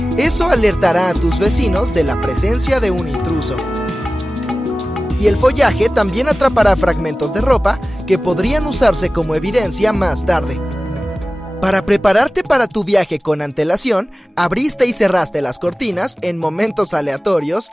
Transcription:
Already playing: E1 C#3 B3 G#4
0.11 E4, shaker
0.25 E1 G#3 E4, kick, shaker
0.41 E4, low woodblock, shaker
0.55 G#4, kick, shaker
0.72 shaker
0.85 low woodblock, shaker
1.02 shaker
1.16 B1, shaker
1.32 B3, low woodblock, shaker
1.46 B1 B3, snare, shaker
1.63 E4, shaker
1.76 kick, low woodblock, shaker
1.93 E4, shaker
2.07 G#4, shaker
2.23 low woodblock, shaker
2.37 B1, shaker
2.54 shaker
2.67 B2 A3 D#4, kick, low woodblock, shaker
2.84 B3, shaker
2.98 B3, kick, shaker
3.14 F#4, low woodblock, shaker
3.28 shaker
3.45 F#4, shaker
3.58 A1 A4, low woodblock, shaker
3.75 shaker
3.89 snare, shaker
4.05 low woodblock, shaker
4.19 shaker
4.36 B3, shaker
4.49 B3, low woodblock, shaker
4.66 F#4, shaker
4.80 shaker
4.96 F#4, low woodblock, shaker
5.10 C#2 B3, kick, crash, shaker
5.27 D#4, shaker
5.41 kick, shaker
5.57 D#4, shaker
5.70 E4, shaker
5.88 shaker
6.01 B1, shaker
6.18 shaker
6.31 snare, shaker
6.48 B3, shaker
6.61 G#1 B3, kick, shaker
6.78 D#4, shaker
6.92 shaker
7.08 D#4, shaker
7.22 E4, shaker
7.39 A1, shaker
7.53 C#3 G#4, kick, shaker
7.69 shaker
7.83 kick, shaker
7.99 B3, shaker
8.13 B3, shaker
8.29 E4, shaker
8.43 E1, shaker
8.60 E4, shaker
8.73 E1 G#4, kick, snare, shaker
8.91 shaker
9.04 kick, shaker
9.21 shaker
9.35 shaker
9.51 B3, shaker
9.64 B3, kick, shaker
9.81 E4, shaker
9.94 C#2 E3 B3 D#4 B4, kick
10.86 mid tom
11.02 floor tom
11.16 kick

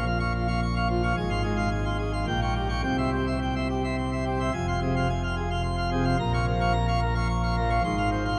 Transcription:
Already playing: A#1 A#2
0.06 F5
0.20 F5 C#6
0.34 F4
0.48 F5 C#6
0.62 C#6
0.76 F5 C#6
0.89 F3 F4
1.03 F5 C#6
1.17 G#1 G#2 G#5
1.30 F5 C6
1.44 G#3 G#4
1.57 F5 C6
1.72 G#5
1.85 F5 C6
1.99 G#4
2.13 F5 C6
2.27 A#1 A#2 G5
2.42 G5 C#6
2.55 G4
2.69 G5 C#6
2.83 C2 C3 G5
2.98 E5 C6
3.12 C4 G4
3.27 E5 C6
3.42 G5
3.56 E5 C6
3.70 G4
3.84 E5 C6
3.97 C6
4.12 E5 C6
4.26 C4 G4
4.40 E5 C6
4.54 F1 F2 G#5
4.68 F5 C6
4.82 C3 G#4
4.96 F5 C6
5.09 G#5
5.23 F5 C6
5.37 G#4
5.50 F5 C6
5.63 C6
5.77 F5 C6
5.92 C3 G#4
6.05 F5 C6
6.19 A#1 A#2 A#5
6.33 F5 C#6
6.47 F3 A#4
6.61 F5 C#6
6.73 A#5
6.88 F5 C#6
7.01 A#4
7.15 F5 C#6
7.29 C#6
7.43 F5 C#6
7.57 F3 A#4
7.70 F5 C#6
7.84 G#1 G#2 C6
7.97 F5 C6
8.11 C5
8.25 F5 C6

